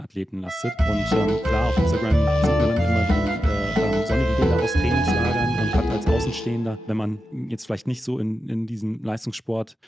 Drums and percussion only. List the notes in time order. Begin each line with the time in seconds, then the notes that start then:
0.79 bombo low, high conga, high timbale, long guiro
1.12 bombo rim, high conga, high timbale, short guiro
1.28 high timbale, short guiro
1.44 high conga, high timbale, long guiro
1.77 bombo low, bombo rim, high conga, high timbale, low timbale, short guiro
1.94 high timbale, short guiro
2.10 bombo low, high conga, high timbale, long guiro
2.27 bombo rim
2.43 bombo rim, high conga, high timbale, short guiro
2.60 high timbale, short guiro
2.76 high conga, high timbale, long guiro
3.09 bombo low, bombo rim, high conga, high timbale, short guiro
3.26 high timbale, short guiro
3.42 bombo low, high conga, high timbale, long guiro
3.76 bombo rim, high conga, high timbale, short guiro
3.92 high timbale, short guiro
4.09 high conga, high timbale, long guiro
4.42 bombo low, bombo rim, high conga, high timbale, low timbale, short guiro
4.59 high timbale, short guiro
4.74 bombo low, high conga, high timbale, long guiro
4.91 high timbale
5.08 bombo rim, high conga, low timbale, short guiro
5.25 low timbale, short guiro
5.41 high conga, long guiro
5.58 low timbale
5.73 bombo low, bombo rim, high conga, low timbale, short guiro
5.90 low timbale, short guiro
6.06 bombo low, low conga, low timbale, long guiro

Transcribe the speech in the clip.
Athleten lastet. Und ähm, klar, auf Instagram sieht man dann immer die äh, ähm, sonnigen Bilder aus Trainingslagern und hat als Außenstehender, wenn man jetzt vielleicht nicht so in, in diesem Leistungssport